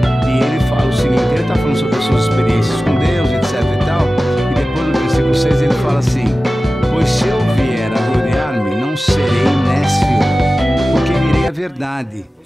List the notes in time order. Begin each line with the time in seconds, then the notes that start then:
Already playing: B1
0.03 B2 F#3 A3 D4 E5, kick, closed hi-hat
0.22 F#3 A3 D4, kick, closed hi-hat
0.41 B2 F#3 A3 D4 F#4 D5, snare, closed hi-hat
0.60 B1 A3 D4, kick, closed hi-hat
0.65 F#3
0.79 B1 B2 F#3 A3 D4 D5, kick, closed hi-hat
0.98 B1 F#4 B4, kick, closed hi-hat
1.17 B1 B2 F#3 A3 D4, snare, closed hi-hat
1.36 A1 A2 A3 C4 F#4 C5, closed hi-hat
1.55 A2 D3 A3 C4 F#4 A4, kick, closed hi-hat
1.74 A3 C4 F#4, closed hi-hat
1.92 D3 A3 C4 F#4 A4, snare, closed hi-hat
2.11 A1 A3 C4 D4, kick, closed hi-hat
2.30 A1 A2 D3 A3 C4 F#4, closed hi-hat
2.49 A1 F#4, kick, closed hi-hat
2.62 G4
2.67 A1 D3 A3 C4 F#4, snare
2.86 F#1 A3 C4 F#4 E5, mid tom
2.96 floor tom
3.05 G1 G2 D3 F#3 G3 B3 D4, kick, closed hi-hat
3.24 F#3 B3 D4, kick, closed hi-hat
3.42 D3 F#3 B3 D4 F#4 D5, snare, closed hi-hat
3.61 G1 F#3 B3 D4, kick, closed hi-hat
3.80 G1 G2 D3 F#3 B3 D4 D5, kick, closed hi-hat
3.99 G1 F#4 B4, kick, closed hi-hat
4.18 F#1 B3 D4, snare, closed hi-hat
4.37 B1 F#4 D5, closed hi-hat
4.56 C2 C3 G3 B3 E4 C5, kick, closed hi-hat
4.75 G3 B3 E4, snare, closed hi-hat
4.94 C3 G3 B3 E4 G4, snare, closed hi-hat
5.13 C2 G3 B3 E4 B4, kick, closed hi-hat
5.32 C2 C3 G3 B3 E4, closed hi-hat
5.51 C2 G4, kick, closed hi-hat
5.70 B1 C3 G3 B3 E4, snare, closed hi-hat
5.88 B1 B2 F#3 A3 D4, closed hi-hat
6.07 B2 F#3 A3 D4, kick, closed hi-hat
6.26 F#3 A3 D4, kick, closed hi-hat
6.44 B2 F#3 A3 D4 F#4 A4, snare, closed hi-hat
6.64 B1 D4, kick, closed hi-hat
6.82 B1 B2 F#3 A3 D4 B4, kick, closed hi-hat
7.01 B1 F#4, kick, closed hi-hat
7.20 B1 B2 F#3 A3 D4 D5, snare, closed hi-hat
7.39 A1 A2 A3 C4 F#4, closed hi-hat
7.49 D5
7.57 A2 D3 A3 C4 F#4 C5, kick, closed hi-hat
7.77 A3 C4 F#4, closed hi-hat
7.94 D3 A3 C4 F#4, snare, closed hi-hat
8.14 A1 A3 C4 F#4, kick, closed hi-hat
8.33 kick, crash
8.72 C5
9.08 G1 G2 D3 F#3 G3 B3 D4 B4, kick, crash
9.27 G1 F#3 B3 D4 D5, hi-hat pedal, open hi-hat
9.45 G1 G2 D3 F#3 B3 D4 F#4, snare, hi-hat pedal, open hi-hat
9.65 G1 C4, hi-hat pedal, open hi-hat
9.76 D4
9.83 G1 D3 F#3 B3 D4 G5, hi-hat pedal, open hi-hat
10.01 G1 F#3 B3 D4, kick, hi-hat pedal, open hi-hat
10.20 G1 G2 D3 F#3 B3 D4 F#5, snare, hi-hat pedal, open hi-hat
10.39 G1 F#3 B3 D4, kick, hi-hat pedal, open hi-hat
10.57 C2 C3 G3 B3 E4 E5, hi-hat pedal, open hi-hat
10.76 C2 G3 B3 E4, snare, hi-hat pedal, open hi-hat
10.95 C2 C3 G3 B3 E4 G4 D5, snare, hi-hat pedal, open hi-hat
11.14 C2 C5, hi-hat pedal, open hi-hat
11.33 C2 C3 G3 B3 E4 G4, kick, hi-hat pedal, open hi-hat